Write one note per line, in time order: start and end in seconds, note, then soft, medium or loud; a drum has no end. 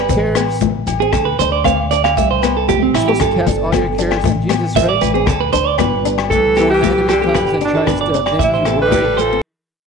0.00 0.58 B4 medium
0.09 0.83 A1 medium
0.09 0.27 C4 medium
0.09 kick medium
0.09 muted conga soft
0.09 shekere loud
0.35 0.53 B3 medium
0.35 cross-stick medium
0.35 closed hi-hat soft
0.35 muted conga soft
0.35 low agogo medium
0.35 shekere medium
0.61 0.79 A3 medium
0.61 kick medium
0.61 high conga loud
0.61 shekere loud
0.87 1.11 A1 medium
0.87 closed hi-hat soft
0.87 high conga medium
0.87 low agogo medium
0.87 shekere medium
1.00 1.19 C4 medium
1.00 1.13 G#4 medium
1.13 1.37 D2 loud
1.13 1.26 A4 medium
1.13 kick medium
1.13 cross-stick medium
1.13 muted conga soft
1.13 low agogo medium
1.13 shekere medium
1.25 1.38 B4 medium
1.39 2.13 D2 loud
1.39 1.58 D4 medium
1.39 1.52 C5 loud
1.39 closed hi-hat soft
1.39 shekere medium
1.52 1.65 D5 medium
1.64 1.83 C4 medium
1.64 1.78 F5 loud
1.64 kick medium
1.64 cross-stick medium
1.64 muted conga soft
1.64 high conga medium
1.64 low agogo medium
1.64 shekere medium
1.91 2.09 D4 medium
1.91 2.04 D5 medium
1.91 closed hi-hat medium
1.91 shekere medium
2.04 2.17 F5 loud
2.04 cross-stick medium
2.04 low agogo medium
2.17 2.91 C2 loud
2.17 2.35 A3 medium
2.17 2.30 E5 medium
2.17 kick medium
2.17 muted conga soft
2.17 shekere medium
2.31 2.43 C5 medium
2.43 2.61 B3 medium
2.43 2.56 B4 loud
2.43 cross-stick medium
2.43 closed hi-hat soft
2.43 muted conga soft
2.43 low agogo medium
2.43 shekere medium
2.57 2.68 A4 medium
2.69 2.86 A3 medium
2.69 2.82 G4 medium
2.69 kick medium
2.69 high conga loud
2.69 shekere loud
2.83 2.95 C4 medium
2.94 3.18 A1 medium
2.94 3.08 E4 medium
2.94 cross-stick medium
2.94 closed hi-hat soft
2.94 low agogo medium
2.94 shekere medium
3.08 3.25 B3 medium
3.08 3.20 G4 medium
3.20 3.44 G1 loud
3.20 4.21 A4 medium
3.20 kick medium
3.20 cross-stick medium
3.20 muted conga soft
3.20 low agogo medium
3.20 shekere medium
3.47 4.21 G1 loud
3.47 3.65 D4 medium
3.47 kick medium
3.47 closed hi-hat soft
3.47 high conga medium
3.47 shekere medium
3.72 3.90 B3 medium
3.72 kick medium
3.72 cross-stick medium
3.72 muted conga soft
3.72 high conga medium
3.72 low agogo medium
3.72 shekere medium
3.98 4.16 D4 medium
3.98 closed hi-hat soft
3.98 shekere medium
4.11 cross-stick medium
4.11 low agogo medium
4.24 4.98 A1 loud
4.24 4.42 A3 medium
4.24 kick loud
4.24 muted conga soft
4.24 shekere medium
4.49 4.67 B3 medium
4.49 cross-stick medium
4.49 closed hi-hat medium
4.49 muted conga soft
4.49 low agogo medium
4.49 shekere medium
4.75 4.88 E5 medium
4.75 muted nylon-string guitar stroke medium
4.75 kick medium
4.75 high conga loud
4.75 shekere loud
4.89 5.02 D5 medium
5.01 5.26 A1 loud
5.01 5.14 B4 medium
5.01 closed hi-hat medium
5.01 high conga medium
5.01 low agogo medium
5.01 shekere medium
5.14 5.32 C4 medium
5.14 5.27 G#4 medium
5.26 5.51 D2 loud
5.26 5.41 A4 medium
5.26 kick loud
5.26 cross-stick medium
5.26 muted conga soft
5.26 low conga medium
5.26 low agogo medium
5.26 shekere medium
5.41 5.52 B4 medium
5.53 5.77 D2 loud
5.53 5.71 D4 medium
5.53 5.67 C5 loud
5.53 closed hi-hat medium
5.53 shekere medium
5.67 5.78 D5 loud
5.78 6.28 G1 loud
5.78 5.97 B3 medium
5.78 6.16 B4 medium
5.78 kick medium
5.78 cross-stick medium
5.78 muted conga soft
5.78 high conga medium
5.78 low agogo medium
5.78 shekere medium
6.05 6.23 D4 medium
6.05 closed hi-hat medium
6.05 shekere medium
6.18 cross-stick medium
6.18 low agogo medium
6.30 7.31 C2 medium
6.30 6.69 E3 medium
6.30 6.49 A3 medium
6.30 6.68 A4 loud
6.30 6.56 A4 medium
6.30 kick medium
6.30 muted conga soft
6.30 shekere medium
6.57 6.75 B3 medium
6.57 6.70 G4 medium
6.57 cross-stick medium
6.57 closed hi-hat soft
6.57 low agogo medium
6.57 shekere medium
6.70 7.08 E3 medium
6.70 7.07 G4 medium
6.70 6.82 A4 medium
6.83 7.01 A3 medium
6.83 7.08 G4 medium
6.83 kick medium
6.83 high conga loud
6.83 shekere medium
7.09 7.60 D3 medium
7.09 7.58 G4 medium
7.09 7.22 A4 medium
7.09 cross-stick medium
7.09 closed hi-hat soft
7.09 high conga medium
7.09 low agogo medium
7.09 shekere medium
7.22 7.40 B3 medium
7.22 7.35 G4 medium
7.35 7.84 G1 medium
7.35 7.48 B4 medium
7.35 kick medium
7.35 cross-stick medium
7.35 muted conga soft
7.35 low agogo medium
7.35 shekere medium
7.48 7.73 G4 medium
7.61 7.78 D4 medium
7.61 closed hi-hat soft
7.61 muted conga soft
7.65 8.13 B2 medium
7.65 8.12 D4 medium
7.75 7.87 A4 medium
7.87 8.36 G1 medium
7.87 8.05 B3 medium
7.87 8.00 B4 medium
7.87 kick medium
7.87 cross-stick medium
7.87 high conga medium
7.87 low agogo medium
7.87 shekere medium
8.01 8.25 D5 medium
8.14 8.31 D4 medium
8.14 closed hi-hat soft
8.14 muted conga soft
8.14 shekere medium
8.26 8.39 D5 medium
8.26 cross-stick medium
8.26 low agogo medium
8.39 9.39 A1 loud
8.39 8.58 A3 medium
8.39 8.52 E5 medium
8.39 kick medium
8.39 muted conga soft
8.39 shekere medium
8.43 8.80 C3 medium
8.43 8.78 E4 medium
8.54 8.65 C5 medium
8.65 8.84 B3 medium
8.65 8.91 A4 medium
8.65 cross-stick medium
8.65 closed hi-hat soft
8.65 low agogo medium
8.65 shekere medium
8.82 9.24 G3 medium
8.82 9.22 B4 medium
8.92 9.09 A3 medium
8.92 9.04 G4 medium
8.92 kick medium
8.92 high conga medium
8.92 shekere loud
9.05 9.17 A4 medium
9.17 9.42 A4 medium
9.17 9.42 C5 medium
9.17 closed hi-hat soft
9.17 high conga medium
9.17 low agogo medium
9.17 shekere medium
9.22 9.42 F3 medium
9.33 9.42 C4 medium